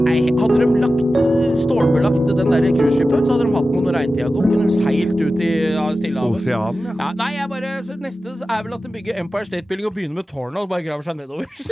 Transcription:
Already playing: C#3 E3 B3 D#4 F#4 B4
0.49 B3 G#4
1.15 E4 C#5
1.80 C#3 E3 B3 D#4 B4
2.46 B3 G#4
2.79 C#4 A4
3.12 B3 G#4
4.40 F#3 A3
4.47 E4 G#4

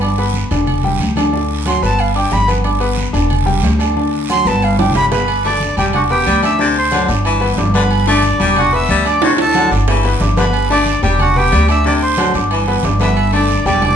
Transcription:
Already playing: G1
0.01 D4 D5 D6, high conga, low agogo, long guiro
0.17 B3 B4 B5, high conga, low agogo
0.33 high conga, short guiro
0.51 E1 D3 D4 D5, low agogo, short guiro
0.67 high conga, low conga, low agogo, long guiro
0.83 G3 G4 G5, high conga, low conga
1.00 D2, high conga, low agogo, short guiro
1.16 D3 D4 D5, high conga, low agogo, short guiro
1.33 D3 D4 D5, high conga, long guiro
1.49 high conga
1.66 F#3 F#4 F#5 C6, high conga, low agogo, short guiro
1.82 G1 B3 B4 A5 B5, short guiro
1.99 F5, high conga, low agogo, long guiro
2.15 D4 D5 G5 D6, high conga, low agogo
2.31 G1 B5, high conga, low timbale, short guiro
2.48 B3 B4 B5, high conga, low agogo, short guiro
2.64 D4 D5 D6, high conga, low agogo, long guiro
2.80 B3 B4 B5, high conga, low agogo
2.97 high conga, short guiro
3.13 E1 D3 D4 D5, low agogo, short guiro
3.30 high conga, low conga, low agogo, long guiro
3.46 G3 G4 G5, high conga, low conga
3.63 D2, high conga, low timbale, low agogo, short guiro
3.79 D3 D4 D5, low agogo, short guiro
3.96 D3 D4 D5, high conga, long guiro
4.12 high conga
4.29 F#3 F#4 F#5 C6, high conga, low agogo, short guiro
4.45 G1 B3 B4 A5 B5, short guiro
4.62 F5, high conga, low agogo, long guiro
4.79 D4 D5 G5 D6, high conga, high timbale, low agogo
4.90 low conga
4.95 G1 B5, low timbale, short guiro
5.12 B3 B4 B5, low conga, low timbale, low agogo, short guiro
5.28 high conga, low agogo, long guiro
5.44 D3 A3 D4 D5 D6, high conga, low agogo
5.60 high conga, short guiro
5.77 E1 G3 G4 G5, low agogo, short guiro
5.93 D4 F#4 D5 F#5 D6, high conga, low conga, low agogo, long guiro
6.10 B3 G4 B4 G5 B5, high conga
6.26 D2 G3, high conga, low agogo, short guiro
6.43 D4 D5 E5 D6 E6, high conga, low agogo, short guiro
6.59 C3 D3 D4 D5 D6, high conga, long guiro
6.76 C5 C6, high conga
6.91 D3 F#3 F#4 F#5, high conga, low agogo, short guiro
7.08 G1 D4 D5 D6, short guiro
7.25 E3, high conga, low agogo, long guiro
7.40 B3 B4 B5, high conga, low agogo
7.57 G1 D4 D5 D6, high conga, low timbale, short guiro
7.74 D3 B3 B4 B5, high conga, low agogo, short guiro
7.91 high conga, low agogo, long guiro
8.07 D3 A3 D4 D5 D6, high conga, low agogo
8.23 high conga, short guiro
8.39 E1 G3 G4 G5, low agogo, short guiro
8.56 D4 F#4 D5 F#5 D6, high conga, low conga, low agogo, long guiro
8.73 B3 B4 E5 B5 E6, high conga
8.89 D2 G3, high conga, low agogo, short guiro
9.05 D4 D5 D6, low agogo, short guiro
9.21 C3 D3 D4 F#4 D5 F#5, high conga, high timbale, long guiro
9.38 A4 A5, high conga, high timbale
9.55 D3 F#3 F#4 F#5, high conga, high timbale, low agogo, short guiro
9.71 G1 D4 D5 D6, short guiro
9.88 E3, high conga, low timbale, low agogo, long guiro
10.04 B3 B4 B5, high conga, low timbale, low agogo
10.20 G1 D4 D5 D6, high conga, low timbale, short guiro
10.37 D3 B3 B4 B5, high conga, low timbale, low agogo, short guiro
10.53 low agogo, long guiro
10.69 D3 A3 D4 D5 D6, high conga, low agogo
10.86 high conga, short guiro
11.03 E1 G3 G4 G5, low agogo, short guiro
11.19 D4 F#4 D5 F#5 D6, high conga, low conga, low agogo, long guiro
11.35 B3 G4 B4 G5 B5, high conga, low conga
11.52 D2 G3, high conga, low timbale, low agogo, short guiro
11.68 D4 D5 E5 D6 E6, low agogo, short guiro
11.84 C3 D3 D4 D5 D6, high conga, long guiro
12.01 C5 C6, high conga
12.17 D3 F#3 F#4 F#5, high conga, low agogo, short guiro
12.34 G1 D4 D5 D6, short guiro
12.51 E3, high conga, low agogo, long guiro
12.67 B3 B4 B5, high conga, low agogo
12.83 G1 D4 D5 D6, high conga, low timbale, short guiro
13.00 D3 B3 B4 E5 B5 E6, high conga, low agogo, short guiro
13.17 high conga, low agogo, long guiro
13.32 D3 A3 D4 D5 D6, high conga, low agogo
13.49 high conga, short guiro
13.65 E1 G3 G4 D5 G5 D6, low agogo, short guiro
13.81 D4 D5 D6, high conga, low conga, low agogo, long guiro

